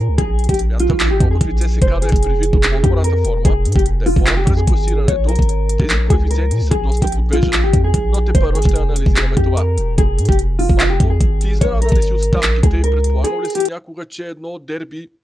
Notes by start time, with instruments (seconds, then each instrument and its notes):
Already playing: clean electric guitar A#4
0.08 808-style bass C#2
0.18 808-style bass A#1, clean electric guitar G#4, kick, closed hi-hat
0.39 closed hi-hat
0.44 closed hi-hat
0.49 808-style bass A#1, clean electric guitar G4, kick, closed hi-hat
0.54 closed hi-hat
0.59 closed hi-hat
0.80 clean electric guitar F4, closed hi-hat
0.90 808-style bass A#1, kick
1.00 clap, closed hi-hat
1.10 808-style bass G#1, clean electric guitar G4
1.20 808-style bass F2, kick, closed hi-hat
1.31 clean electric guitar G#4
1.41 808-style bass A#1, kick, closed hi-hat
1.61 closed hi-hat
1.82 808-style bass F1, clean electric guitar C5, kick, closed hi-hat
2.02 808-style bass G#1, clean electric guitar G#4, closed hi-hat
2.09 808-style bass F1, kick, closed hi-hat
2.16 closed hi-hat
2.23 closed hi-hat
2.43 closed hi-hat
2.53 808-style bass F1, kick
2.63 clap, closed hi-hat
2.84 808-style bass F2, clean electric guitar G4, kick, closed hi-hat
3.04 clean electric guitar A#4, closed hi-hat
3.25 808-style bass E1, closed hi-hat
3.45 808-style bass F1, clean electric guitar G#4, kick, closed hi-hat
3.65 808-style bass G#2, closed hi-hat
3.72 808-style bass F1, clean electric guitar G4, kick, closed hi-hat
3.79 closed hi-hat
3.86 closed hi-hat
4.06 clean electric guitar F4, open hi-hat
4.16 808-style bass F1, kick
4.27 clap, closed hi-hat
4.37 clean electric guitar G4
4.47 808-style bass F2, kick, closed hi-hat
4.57 clean electric guitar G#4
4.67 808-style bass G#1, kick, closed hi-hat
4.88 closed hi-hat
5.08 808-style bass A#1, clean electric guitar C#5, kick, closed hi-hat
5.28 clean electric guitar A#4, closed hi-hat
5.35 808-style bass G#1, kick, closed hi-hat
5.42 closed hi-hat
5.49 closed hi-hat
5.69 closed hi-hat
5.80 808-style bass A#1, kick
5.90 clap, closed hi-hat
6.10 808-style bass C#2, clean electric guitar G#4, kick, closed hi-hat
6.31 clean electric guitar A#4, closed hi-hat
6.51 808-style bass A#2, closed hi-hat
6.61 808-style bass C#2
6.71 808-style bass A#1, clean electric guitar G#4, kick, closed hi-hat
6.92 closed hi-hat
6.97 closed hi-hat
7.02 808-style bass A#1, clean electric guitar G4, kick, closed hi-hat
7.07 closed hi-hat
7.12 closed hi-hat
7.33 clean electric guitar F4, closed hi-hat
7.43 808-style bass A#1, kick
7.53 clap, closed hi-hat
7.63 808-style bass G#1, clean electric guitar G4
7.73 808-style bass F2, kick, closed hi-hat
7.84 clean electric guitar G#4
7.94 808-style bass A#1, kick, closed hi-hat
8.14 closed hi-hat
8.35 808-style bass F1, clean electric guitar C5, kick, closed hi-hat
8.55 808-style bass G#1, clean electric guitar G#4, closed hi-hat
8.62 808-style bass F1, kick, closed hi-hat
8.69 closed hi-hat
8.76 closed hi-hat
8.96 closed hi-hat
9.06 808-style bass F1, kick
9.16 clap, closed hi-hat
9.37 808-style bass F2, clean electric guitar G4, kick, closed hi-hat
9.57 clean electric guitar A#4, closed hi-hat
9.78 808-style bass E1, closed hi-hat
9.98 808-style bass F1, clean electric guitar G#4, kick, closed hi-hat
10.18 808-style bass G#2, closed hi-hat
10.25 808-style bass F1, clean electric guitar G4, kick, closed hi-hat
10.32 closed hi-hat
10.39 closed hi-hat
10.59 clean electric guitar F4, open hi-hat
10.70 808-style bass F1, kick
10.80 clap, closed hi-hat
10.90 clean electric guitar G4
11.00 808-style bass F2, kick, closed hi-hat
11.10 clean electric guitar G#4
11.21 808-style bass G#1, kick, closed hi-hat
11.41 closed hi-hat
11.61 808-style bass A#1, clean electric guitar C#5, kick, closed hi-hat
11.82 clean electric guitar A#4, closed hi-hat
11.89 808-style bass G#1, kick, closed hi-hat
11.95 closed hi-hat
12.02 closed hi-hat
12.23 closed hi-hat
12.33 808-style bass A#1, kick
12.43 clap, closed hi-hat
12.63 808-style bass C#2, clean electric guitar G#4, kick, closed hi-hat
12.84 clean electric guitar A#4, closed hi-hat
13.04 closed hi-hat
13.24 clean electric guitar G#4, closed hi-hat
13.45 closed hi-hat
13.50 closed hi-hat
13.55 clean electric guitar G4, closed hi-hat
13.60 closed hi-hat
13.65 closed hi-hat